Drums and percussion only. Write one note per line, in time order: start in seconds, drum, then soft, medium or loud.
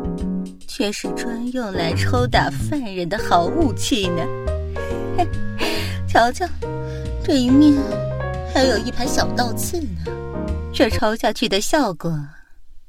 0.18 closed hi-hat medium
0.46 closed hi-hat medium
0.61 closed hi-hat soft
1.04 closed hi-hat medium
1.46 closed hi-hat soft
1.89 closed hi-hat soft
2.17 closed hi-hat soft
2.32 closed hi-hat soft
2.75 closed hi-hat medium
3.18 ride medium
3.61 hi-hat pedal soft
3.61 ride soft
3.89 ride soft
4.04 ride medium
4.47 hi-hat pedal medium
4.47 ride medium
4.75 ride soft
4.90 ride medium
5.33 hi-hat pedal medium
5.33 ride medium
5.61 ride soft
5.76 ride medium
6.19 hi-hat pedal medium
6.19 ride medium
6.46 ride soft
6.62 ride medium
7.05 hi-hat pedal medium
7.05 ride medium
7.33 ride soft
7.48 snare soft
7.48 ride medium
7.76 kick soft
7.91 hi-hat pedal medium
7.91 ride medium
8.34 ride medium
8.49 snare soft
8.63 snare soft
8.76 hi-hat pedal medium
8.76 ride medium
8.91 snare soft
9.04 snare soft
9.04 ride soft
9.20 ride medium
9.62 hi-hat pedal medium
9.62 ride medium
10.05 ride medium
10.48 hi-hat pedal medium
10.48 ride medium
10.75 ride soft
10.91 ride medium